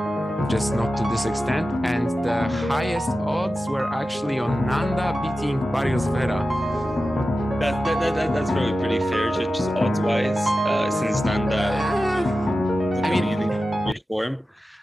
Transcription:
grand piano
Already playing: G#2 D#3 G#4 C5 D#5 G#5 C6
0.06 D#4
0.16 D#3
0.29 D#4
0.38 C#2
0.50 G#2
0.61 G#4
0.72 C#5
0.82 F5
0.94 G#5
1.05 C#6
1.16 F5
1.26 G#4
1.38 F4
1.49 G#2
1.60 F4
1.71 F2
1.83 F3
1.95 G#4
2.06 C#5
2.17 F5
2.28 G#5
2.40 D#2
2.51 A#2
2.62 A#4
2.73 D#5
2.85 F#5
2.96 A#5
3.08 G#2
3.19 D#3
3.32 C5
3.45 D#5
3.56 G#5
3.67 C6
3.80 D#6
3.91 G#5
4.03 C5
4.14 G#4
4.26 D#3
4.36 G#4
4.47 C#2
4.60 G#2
4.70 G#4
4.82 C#5
4.92 F5
5.04 G#5
5.15 C#6
5.26 F5
5.38 G#4
5.50 F4
5.62 G#2
5.73 F4
5.83 G#1
5.94 D#2
6.06 G#4
6.17 C5
6.28 D#5
6.40 G#5
6.50 C6
6.62 D#5
6.74 G#4
6.84 D#4
6.96 D#2
7.06 D#4
7.16 C#2
7.28 G#2
7.39 G#4
7.51 C#5
7.62 F5
7.73 G#5
7.85 C#6
7.95 F5
8.05 G#4
8.17 F4
8.29 G#2
8.38 F4
8.49 F#2
8.60 F#3
8.71 A#4
8.80 D#5
8.91 A#4
9.01 A#5
9.13 D#6
9.26 D#5
9.36 A#4
9.48 D#4
9.59 F#3
9.71 D#4
9.81 G#2
9.92 D#3
10.03 G#4
10.15 C5
10.24 D#5
10.36 G#5
10.46 C6
10.58 D#5
10.69 G#4
10.80 D#4
10.92 D#3
11.03 D#4
11.14 C#2
11.24 G#2
11.35 G#4
11.47 C#5
11.58 F5
11.70 G#5
11.80 C#6
11.91 F5
12.02 G#4
12.14 F4
12.26 G#2
12.36 F4
12.47 F#2
12.58 F#3
12.69 A#4
12.80 D#5
12.91 F#5
13.03 A#5
13.14 G#2
13.26 D#3
13.38 G#4
13.49 C5
13.61 F#5
13.72 G#5
13.86 C#2

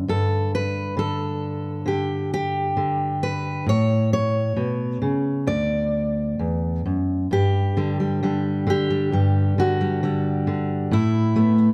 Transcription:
steel-string acoustic guitar
Already playing: D3
0.08 G2 A4
0.55 B4
0.97 D3 A4
1.86 D3 G4
2.34 G4
2.77 D3
3.23 B4
3.66 A2 C#5
4.13 C#5
4.56 B2
5.02 C#3
5.47 D2 D5
6.39 E2
6.86 F#2
7.31 G2 G4
7.77 D3 G3
8.00 G3
8.23 D3 G3
8.67 D3 G4
8.90 G3
9.12 G2 G3
9.58 D3 F#4
9.81 G3
10.03 D3 G3
10.47 D3
10.91 A2 E4
11.36 A3 B3
11.58 B3

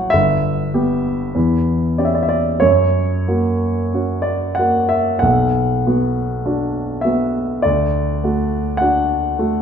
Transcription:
grand piano
Already playing: F#3 C#4 F#4 F#5 G5
0.10 G1 E5
0.74 B3 G4
1.35 E2
1.98 C#4 G4 D5
2.05 E5
2.15 D5
2.23 E5
2.29 D5
2.60 F#2 C#5
3.28 A#3 F#4
3.94 C#4 F#4
4.22 D5
4.55 A#3 F#4 F#5
4.89 E5
5.19 B1 F#5
5.87 B3 F#4
6.46 D4 F#4
7.01 B3 F#4 E5
7.62 D2 D5
8.24 A3 F#4
8.77 D4 F#5
8.81 F#4
9.39 A3 F#4

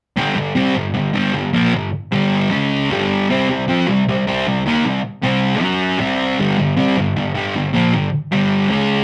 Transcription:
distorted electric guitar
0.17 G2 D3 G3
0.35 G2 D3
0.55 C3 G3 C4
0.75 G2 D3
0.94 G2 D3
1.14 G2 D3 G3
1.34 G2 D3
1.53 A#2 F3 A#3
1.74 G2 D3
2.12 G2 D3 G3
2.51 C#3 G#3 C#4
2.91 G2 D3 G3
3.30 C3 G3 C4
3.50 C3 G3
3.69 F3 C4 F4
3.88 C3 G3
4.09 C3 G3
4.27 C3 G3 C4
4.47 C3 G3
4.66 D#3 A#3 D#4
4.85 C3 G3
5.22 C3 G3 C4
5.61 F#3 C#4 F#4
5.99 C3 G3 C4
6.38 G2 D3 G3
6.58 G2 D3
6.77 C3 G3 C4
6.97 G2 D3
7.16 G2 D3
7.35 G2 D3 G3
7.55 G2 D3
7.74 A#2 F3 A#3
7.94 G2 D3
8.32 G2 D3 G3
8.70 C#3 G#3 C#4

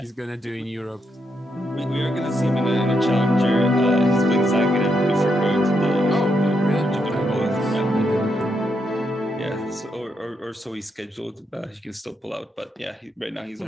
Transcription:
ambient pad
0.51 C3
0.79 G3 E4
1.11 B3
1.63 B4
3.17 D3
3.65 F4
5.85 C3
6.02 A3
6.51 A4
6.55 E4
8.62 F3

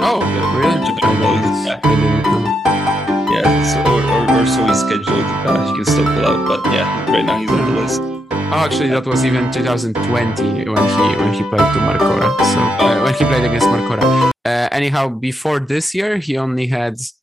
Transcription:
honky-tonk piano
0.02 B5
0.21 G1 G2
0.43 C6
0.62 G3 C4 E4 B5
0.82 A5
1.02 G1 G2 B5
1.23 A5
1.42 G3 D4 F4
1.83 D2 D3 B5
2.24 G3 D4 F4 B5
2.45 A5
2.65 G1 G2 G5
2.87 G5
3.07 G3 D4 F4
3.27 B5
3.44 D2 D3 G5
3.85 C#2 C#3 B5
4.08 A5
4.28 C2 C3 G5
4.68 G3 C4 E4 E6
5.07 G1 G2
5.48 G3 C4 E4 D6
5.87 D2 D3
6.06 E6
6.26 F#3 C4 A4 D6
6.46 C6
6.64 G1 G2 B5
7.07 F3 D4 G4 A5
7.28 B5
7.48 C2 C3 C6
7.88 E3 C4 G4
8.31 G1 G2
8.70 E3 C4 G4
9.11 C2 C3
9.54 E3 C4 G4
9.95 G1 G2
10.37 E3 C4 G4
10.76 G2 B3 D5 D6
10.98 B4 B5
11.19 G3 D4 G4
11.58 D2 E5 B5 E6
12.00 G3 D4 G4 D5 D6
12.21 C5 C6
12.39 G2 B3 B4 G5 B5
12.79 G3 D4 G4 D5 B5 D6
13.20 D2
13.61 G3 D4 G4 B4 B5
14.01 C3 E4 C5 C6
14.21 B4 B5

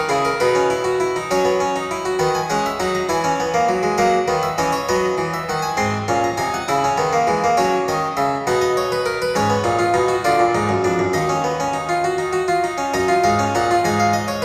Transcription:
harpsichord
0.09 C#3 E4 G#4
0.25 A#4
0.40 B2 D#4 B4
0.55 C#4
0.70 E4
0.84 F#4
1.00 E4
1.16 D#4
1.31 F#3 C#4 C#5
1.45 B3
1.60 C#4
1.76 D#4
1.91 E4
2.05 F#4
2.19 D#3 B3 F#5
2.35 G#5
2.50 G#3 C#4 F#5
2.66 E5
2.80 F#3 D#4 F#5
2.95 A#5
3.09 E3 E4 G#5
3.24 C#4
3.40 B3
3.54 A#3
3.69 F#3
3.83 G#3
3.98 F#3 A#3 F#5
4.28 D#3 B3
4.43 E5
4.58 E3 C#4 D#5
4.73 C#5
4.89 F#3 B3 D#5
5.18 E3
5.34 E5
5.49 D#3 F#5
5.62 G#5
5.77 G#2 C4 C6
6.08 A#2 C#4
6.24 A#5
6.38 C3 D#4 G#5
6.54 F#5
6.68 C#3 E4 E5
6.84 C#4
6.98 D#3 B3
7.13 A#3
7.27 E3 G#3
7.44 A#3
7.57 F#3 C#4 C#5
7.88 D#3 D#5
8.17 C#3 E5
8.47 B2 D#4 F#5
8.61 D#5
8.77 C#5
8.92 B4
9.06 A#4
9.22 B4
9.35 G#2 C#4 C#5
9.50 B3
9.64 A#2 D#4
9.79 F4
9.94 B2 D#4
10.08 F#4
10.25 D3 F4 D5
10.39 A#2
10.55 G#2 D#4
10.69 F#2
10.84 F2 D4
10.99 F#2
11.13 D#2 D#4 D#5
11.29 C#4
11.44 B3
11.60 C#4
11.74 D#4
11.89 F4
12.04 F#4
12.18 D#4
12.33 F#4
12.48 F4
12.64 D#4
12.78 C#4
12.94 F#2 D#4 D#5
13.08 F4
13.24 G#2 D#4 F5
13.39 C#4
13.55 A#2 D#4 F#5
13.71 F4
13.84 G#2 D#4 G#5
14.00 F5
14.13 D#5
14.28 C#5

